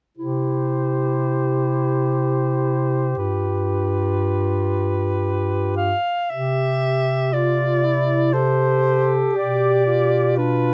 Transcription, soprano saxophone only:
0.18 3.14 C5 soft
3.18 5.74 B4 soft
5.77 6.31 F5 soft
6.30 7.35 E5 soft
7.33 8.35 D5 soft
8.33 9.18 C5 medium
9.35 10.35 D5 soft
10.38 10.73 B4 medium

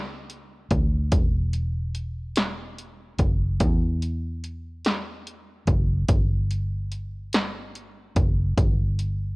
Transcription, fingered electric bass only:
0.00 0.67 C#2 loud
0.71 1.09 D2 medium
1.12 3.15 E1 loud
3.19 3.62 F#1 medium
3.60 5.63 E2 loud
5.67 6.06 F#1 loud
6.09 8.12 G1 loud
8.16 8.55 F#1 loud
8.57 9.36 G1 loud

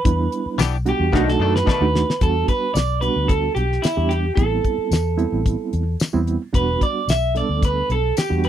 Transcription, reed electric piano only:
0.05 0.59 G3 medium
0.05 0.59 B3 medium
0.05 0.60 D4 medium
0.05 0.60 E4 medium
0.85 1.13 G3 medium
0.85 1.13 B3 medium
0.85 1.11 D4 medium
0.85 1.11 F#4 medium
1.12 1.67 A3 medium
1.12 1.67 D4 medium
1.12 1.67 D#4 medium
1.12 1.67 F#4 loud
1.81 2.08 A3 medium
1.81 2.08 D4 medium
1.81 2.08 D#4 medium
1.81 2.09 F#4 medium
2.21 2.76 G3 medium
2.21 2.76 B3 medium
2.21 2.76 D4 medium
2.21 2.76 F#4 medium
3.02 3.66 G3 medium
3.02 3.66 B3 medium
3.02 3.67 D4 medium
3.02 3.67 F#4 medium
3.97 4.24 G3 medium
3.97 4.25 B3 medium
3.97 4.25 D4 medium
3.97 4.24 G4 medium
4.36 4.92 G3 medium
4.36 4.92 B3 medium
4.36 4.92 C4 medium
4.36 4.92 E4 medium
5.17 5.82 G3 medium
5.17 5.82 B3 medium
5.17 5.82 C4 medium
5.17 5.82 E4 medium
6.13 6.41 G3 medium
6.13 6.41 B3 medium
6.13 6.41 C4 medium
6.13 6.41 E4 loud
6.53 7.08 G3 medium
6.53 7.08 B3 medium
6.53 7.08 D4 medium
6.53 7.08 F#4 medium
7.35 7.99 G3 medium
7.35 7.99 B3 medium
7.35 7.99 D4 medium
7.35 7.99 A4 medium
8.30 8.48 G3 medium
8.30 8.48 B3 medium
8.30 8.48 D4 medium
8.30 8.48 F#4 medium

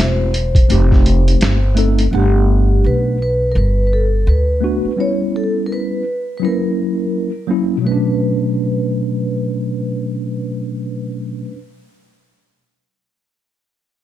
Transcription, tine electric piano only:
0.00 0.31 A3 medium
0.00 0.31 C4 medium
0.00 0.32 E4 medium
0.00 0.32 F#4 medium
0.68 1.58 A3 medium
0.68 1.58 C4 medium
0.68 1.59 D#4 medium
0.68 1.60 G4 medium
1.75 2.04 A3 medium
1.75 2.05 C4 medium
1.75 2.05 D#4 medium
1.75 2.06 A4 medium
2.11 3.17 A3 medium
2.11 3.17 B3 medium
2.11 3.18 D4 medium
2.11 3.18 F#5 medium
4.61 4.90 A3 medium
4.61 4.90 B3 medium
4.61 4.91 D4 medium
4.61 4.92 F#4 medium
4.96 6.02 G3 medium
4.96 6.03 B3 medium
4.96 6.03 C#4 medium
4.96 6.04 E4 medium
6.40 7.29 F#3 medium
6.40 6.49 G3 soft
6.40 7.30 C#4 medium
6.40 7.31 E4 medium
6.47 7.33 A#3 medium
7.47 7.76 F#3 medium
7.47 7.76 A#3 medium
7.47 7.77 C#4 medium
7.47 7.78 E4 medium
7.77 11.44 B2 medium
7.77 11.48 F#3 medium
7.85 11.51 A3 medium
7.85 11.55 C#4 medium
7.92 11.58 D4 medium

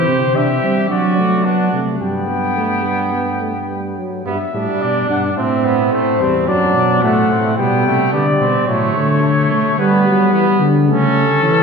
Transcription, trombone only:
0.00 0.31 C4 medium
0.37 0.48 D4 medium
0.63 0.89 C4 medium
0.89 1.19 D4 medium
1.17 1.47 A3 medium
1.45 1.72 B3 medium
1.72 1.99 A3 medium
2.00 2.30 G3 medium
2.28 2.56 B3 medium
2.57 2.86 A3 medium
2.84 3.14 G3 medium
3.13 3.40 B3 medium
3.41 3.54 A3 medium
3.70 3.99 G3 medium
3.98 4.24 F#3 medium
4.25 4.38 G3 medium
4.54 5.08 G3 medium
5.09 5.22 D4 medium
5.37 6.19 C4 loud
6.21 6.47 G3 medium
6.48 7.02 F#3 medium
7.03 7.57 A3 medium
7.58 8.12 G3 loud
8.14 8.70 G3 medium
8.68 8.98 F#3 medium
8.96 9.78 A3 medium
9.79 10.05 G3 medium
10.07 10.33 F#3 medium
10.34 10.46 E3 medium
10.62 10.90 G3 medium
10.88 11.24 A3 medium
11.43 11.62 E3 medium

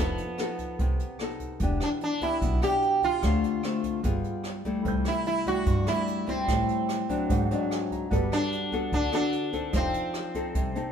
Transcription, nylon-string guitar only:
0.00 0.78 F3 soft
0.00 0.25 B3 soft
0.00 0.25 D#4 soft
0.00 0.25 A4 medium
0.39 0.94 B3 medium
0.39 0.94 D#4 soft
0.39 0.94 A4 medium
0.80 1.59 C3 medium
1.21 1.60 B3 soft
1.21 1.60 D#4 soft
1.21 1.60 A4 soft
1.62 2.41 E3 soft
1.62 2.02 B3 soft
1.62 2.02 D4 soft
1.62 2.02 G4 soft
2.21 2.59 B3 medium
2.21 2.59 D4 medium
2.21 2.59 G4 medium
2.42 3.21 B2 medium
2.63 3.22 B3 medium
2.63 3.22 D4 medium
2.63 3.22 G4 medium
3.23 4.03 D3 soft
3.23 3.61 A3 soft
3.23 3.61 C4 soft
3.23 3.61 F4 medium
3.64 4.01 A3 medium
3.64 4.02 C4 medium
3.64 4.02 F4 medium
4.04 4.64 G3 medium
4.04 4.45 B3 medium
4.04 4.45 F4 medium
4.04 4.45 G#4 medium
4.65 5.43 G3 medium
4.65 5.44 A3 medium
4.65 5.44 E4 medium
4.85 5.64 C3 soft
5.46 5.84 G3 medium
5.46 5.84 A3 soft
5.46 5.84 E4 medium
5.66 6.45 G2 medium
5.87 6.24 G3 medium
5.87 6.25 A3 medium
5.87 6.25 E4 medium
6.27 7.05 G3 soft
6.27 7.06 C4 medium
6.27 7.06 E4 medium
6.48 7.27 A2 soft
7.09 7.47 F#3 medium
7.09 7.47 C4 medium
7.09 7.47 D4 medium
7.31 8.10 G#2 medium
7.51 8.08 F#3 medium
7.51 8.08 C4 medium
7.51 8.08 D4 medium
8.11 8.90 G3 soft
8.11 8.69 B3 soft
8.11 8.69 F#4 soft
8.11 8.69 A4 medium
8.72 9.09 B3 medium
8.72 9.10 F#4 medium
8.72 9.10 A4 medium
8.93 9.72 D3 medium
9.12 9.50 B3 medium
9.12 9.50 F#4 medium
9.12 9.50 A4 medium
9.53 10.31 C4 medium
9.53 10.31 D#4 medium
9.53 10.32 A4 medium
9.73 10.53 F3 soft
10.35 10.72 C4 medium
10.35 10.72 D#4 medium
10.35 10.72 A4 medium
10.56 10.91 C3 medium
10.75 10.91 C4 soft
10.75 10.91 D#4 medium
10.75 10.91 A4 medium

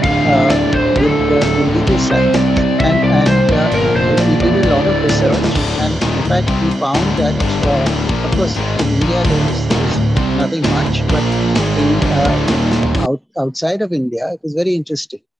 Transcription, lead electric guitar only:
0.04 0.50 F5 loud
0.50 0.74 D5 loud
0.74 0.97 C5 loud
0.98 1.62 A4 medium
2.11 2.35 C5 loud
2.35 2.56 D5 loud
2.58 2.79 D5 loud
2.80 3.03 E5 loud
3.04 3.25 D5 medium
3.28 3.48 C5 medium
3.52 3.72 D5 medium
3.74 3.96 A#4 medium
3.96 4.17 C5 loud
4.20 4.41 D5 loud
4.43 5.30 D5 loud

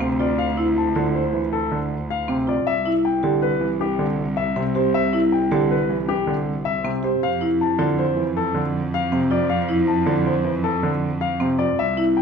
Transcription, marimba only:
0.00 0.25 C4 medium
0.20 0.44 F4 medium
0.57 0.82 E4 medium
0.95 1.20 F4 medium
2.28 2.53 C4 medium
2.47 2.72 F4 medium
2.86 3.10 E4 medium
3.23 3.48 G4 medium
4.56 4.81 C4 medium
4.75 5.00 G4 medium
5.13 5.38 E4 medium
5.51 5.76 G4 medium
6.85 7.09 C4 medium
7.03 7.28 G4 medium
7.41 7.66 E4 medium
7.79 8.04 F4 medium
9.12 9.37 C4 medium
9.31 9.56 F4 medium
9.69 9.94 E4 medium
10.07 10.32 F4 medium
11.40 11.65 C4 medium
11.59 11.84 F4 medium
11.97 12.22 E4 medium

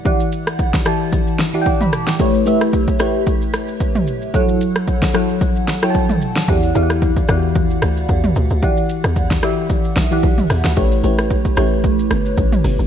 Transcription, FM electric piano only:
0.00 0.05 E3 medium
0.00 0.05 E4 medium
0.00 0.06 G4 medium
0.00 0.06 D5 medium
0.00 0.06 F#5 medium
0.05 0.71 E3 medium
0.05 0.71 E4 medium
0.05 0.71 G4 medium
0.05 0.71 D5 medium
0.05 0.71 F#5 medium
0.86 1.39 E3 medium
0.86 1.39 E4 medium
0.86 1.40 G4 medium
0.86 1.40 D5 medium
0.86 1.40 A5 medium
1.54 2.07 E3 medium
1.54 2.08 E4 medium
1.54 2.08 G4 medium
1.54 2.08 D5 medium
1.54 1.60 F#5 medium
1.62 1.70 G5 medium
1.66 1.80 D6 medium
1.81 2.07 B5 medium
2.08 2.33 G5 medium
2.19 2.42 A3 medium
2.19 2.42 E4 medium
2.19 2.42 G4 medium
2.19 2.42 B4 medium
2.19 2.42 C#5 medium
2.46 2.90 A3 medium
2.46 2.90 E4 medium
2.46 2.91 G4 medium
2.46 2.91 B4 medium
2.46 2.91 E5 medium
3.00 3.86 A3 medium
3.00 3.86 E4 medium
3.00 3.87 G4 medium
3.00 3.87 B4 medium
3.00 3.87 C#5 medium
4.34 4.99 F#3 medium
4.34 4.99 E4 medium
4.34 5.00 A4 medium
4.34 5.00 C#5 medium
4.34 5.00 F#5 loud
5.14 5.68 F#3 medium
5.14 5.68 E4 medium
5.14 5.68 A4 medium
5.14 5.68 C#5 medium
5.14 5.69 F#5 medium
5.82 6.36 F#3 medium
5.82 6.36 E4 medium
5.82 6.36 A4 medium
5.82 6.37 C#5 medium
5.82 5.89 G5 medium
5.90 6.40 A5 medium
6.48 6.70 E3 medium
6.48 6.70 E4 medium
6.48 6.71 G4 medium
6.48 6.71 D5 medium
6.48 6.71 F#5 medium
6.75 7.19 E3 medium
6.75 7.19 E4 medium
6.75 7.19 G4 medium
6.75 7.19 D5 medium
6.75 6.83 F5 medium
6.83 7.23 F#5 medium
7.29 8.15 E3 medium
7.29 8.15 E4 medium
7.29 7.36 F#4 medium
7.29 8.15 D5 medium
7.29 8.16 F#5 medium
7.36 8.19 G4 medium
8.62 9.28 E3 medium
8.62 9.28 E4 medium
8.62 9.28 G4 medium
8.62 9.28 D5 medium
8.62 9.29 F#5 medium
9.43 9.96 E3 medium
9.43 9.97 E4 medium
9.43 9.97 G4 medium
9.43 9.97 D5 medium
9.43 9.97 E5 medium
10.11 10.65 E3 medium
10.11 10.65 E4 medium
10.11 10.65 G4 medium
10.11 10.65 D5 medium
10.11 10.66 F#5 loud
10.77 10.99 A3 medium
10.77 10.99 E4 medium
10.77 10.99 G4 medium
10.77 10.99 B4 medium
10.77 11.00 C#5 medium
11.03 11.48 A3 medium
11.03 11.48 E4 medium
11.03 11.48 G4 medium
11.03 11.48 B4 medium
11.03 11.48 C#5 medium
11.57 12.43 A3 medium
11.57 12.43 E4 medium
11.57 12.44 G4 medium
11.57 12.44 B4 medium
11.57 12.44 C#5 medium

